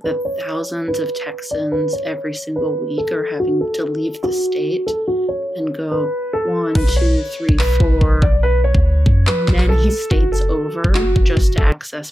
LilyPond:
<<
  \new Staff \with { instrumentName = "Grand piano" } { \time 4/4 \key fis \phrygian \tempo 4 = 143 b'8 cis''4. b'4. d''8 | b'8 cis''4. b'4 a'4 | fis'8 a'4. fis'4. a'8 | fis'8 cis''4. b'4 a'4 |
b'8 cis''4. b'4. d''8 | b'8 cis''4. b'4 a'4 | fis'8 a'4. fis'4. a'8 | }
  \new Staff \with { instrumentName = "808-style bass" } { \clef bass \time 4/4 \key fis \phrygian r1 | r1 | r1 | r1 |
b,,4 r8. b,,8. b,,8 b,,8 b,,8~ | b,,8. d,8. fis,8 r8 b,,4 r8 | fis,,4 r8. fis,,8. fis,,8 fis,,8 fis,,8 | }
  \new DrumStaff \with { instrumentName = "Drums" } \drummode { \time 4/4 r8 hh32 hh32 hh32 hh32 hh8 hh8 hh4 hh8 hh8 | hh8 hh8 \tuplet 3/2 { hh16 r16 r16 hh16 hh16 hh16 hh16 hh16 hh16 r16 r16 r16 } hh16 hh16 hh8 | hh8 hh32 hh32 hh32 hh32 hh8 hh8 <hc hh>4 hh8 hh8 | \tuplet 3/2 { hh16 r16 r16 hh16 hh16 hh16 } hh8 hh32 hh32 hh32 hh32 r4 r4 |
<cymc bd>4 r8. bd16 hc8 bd8 bd8 bd8 | r8. bd16 r8 bd8 hc8 <hc bd>16 <hc ss>16 r4 | bd4 r8. bd16 hc8 bd8 bd8 bd8 | }
>>